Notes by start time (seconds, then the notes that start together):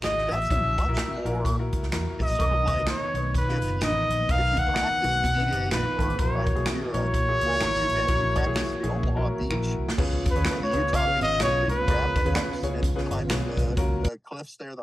0.02 G#1 E4 F#4 G#4 D#5, finger snap, snare, closed hi-hat
0.18 snare
0.31 A1 E5, closed hi-hat
0.42 closed hi-hat
0.50 A#1 E4 F#4 C#5, kick, closed hi-hat
0.78 kick, closed hi-hat
0.87 A#1 E4 F#4 A#4
0.97 finger snap, snare, closed hi-hat
1.12 muted fingered electric bass stroke
1.25 A#1 E4 F#4 A#4, closed hi-hat
1.45 A#2, kick, closed hi-hat
1.59 E4 F#4 A#4
1.73 C#2, kick, closed hi-hat
1.83 snare
1.92 E2 E4 F#4 A#4, finger snap, snare, closed hi-hat
2.20 A1 D#5, kick, open hi-hat
2.30 A#1
2.40 B1 D#3 B3 D#4 A#4, kick, closed hi-hat
2.68 kick, closed hi-hat
2.76 C#2 B3 D#4 A#4
2.87 C#5, finger snap, snare, closed hi-hat
3.01 muted fingered electric bass stroke
3.14 B1 B3 D#4 C#5, closed hi-hat
3.34 B2 B4, kick, closed hi-hat
3.48 B3 D#4 F4, snare
3.62 F#1, closed hi-hat
3.81 A1 B3 D#4 A#4 D#5, finger snap, snare, closed hi-hat
4.09 A#1, closed hi-hat
4.29 B1 B3 D#4 A#4 F5, kick, closed hi-hat
4.57 F#5, kick, closed hi-hat
4.67 C#2 B3 D#4 A#4
4.76 finger snap, snare, closed hi-hat
4.90 muted fingered electric bass stroke
5.04 B1 B3 D#4 F#4, closed hi-hat
5.24 B2, kick, closed hi-hat
5.37 B3 D#4 B4, snare
5.52 F#1, closed hi-hat
5.71 A#1 B3 D#4 F4 B4, finger snap, snare, closed hi-hat
5.99 G#1, kick, closed hi-hat
6.09 A1, closed hi-hat
6.18 A#1 E3 A#3 E4 F#4 A#4 C#5, kick, closed hi-hat
6.46 kick, closed hi-hat
6.55 B1 E4 F#4 G#4, closed hi-hat
6.66 finger snap, snare, closed hi-hat
6.80 muted fingered electric bass stroke
6.94 A#1 E4 F#4 A#4 C#5, closed hi-hat
7.14 A#2, kick, closed hi-hat
7.28 E4 F#4 G#4
7.41 C#2, closed hi-hat
7.51 snare
7.60 G#1 E4 F#4 A#4, finger snap, snare, closed hi-hat
7.75 snare
7.89 A1, closed hi-hat
8.08 A#1 E4 F#4 A#4, kick, closed hi-hat
8.36 kick, closed hi-hat
8.46 B1 E4 F#4 G#4
8.56 finger snap, snare, closed hi-hat
8.70 muted fingered electric bass stroke
8.83 A#1 E4 F#4 G#4, closed hi-hat
9.03 A#2, kick
9.16 A#1 E4 F#4 A#4
9.41 C#2
9.51 A#1 E4 F#4 A#4, finger snap
9.78 C2
9.89 snare
9.98 C#2 C#3 B3 C#4 F4 G#4 B4, kick, crash
10.26 kick, closed hi-hat
10.30 B4
10.35 D#2 C#4 F4 G#4 C#5, closed hi-hat
10.45 finger snap, snare, closed hi-hat
10.60 C#5, muted fingered electric bass stroke
10.73 C#2 C#4 F4 G#4 B4, closed hi-hat
10.93 C#3 F5, kick, closed hi-hat
11.06 C#4 F4 G#4 B4
11.21 G#1 D#5, closed hi-hat
11.40 B1 C#4 F4 G#4 C#5, finger snap, snare, closed hi-hat
11.68 C2 B4, closed hi-hat
11.87 C#2 C#4 F4 G#4 A#4, kick, closed hi-hat
12.16 kick, closed hi-hat
12.25 D#2 C#4 F4 G#4 B4, closed hi-hat
12.35 finger snap, snare, closed hi-hat
12.48 muted fingered electric bass stroke
12.63 C#2 C#4 F4 G#4 C#5, closed hi-hat
12.83 C#3, kick, closed hi-hat
12.95 C#4 F4 G#4 B4, snare
13.11 G#1, closed hi-hat
13.30 B1 C#4 F4 G#4 B4, finger snap, snare, closed hi-hat
13.57 B1, kick, closed hi-hat
13.68 C2
13.77 C#2 F#3 A#3 C#4 F4 F#4 A#4, kick, closed hi-hat
14.04 kick, closed hi-hat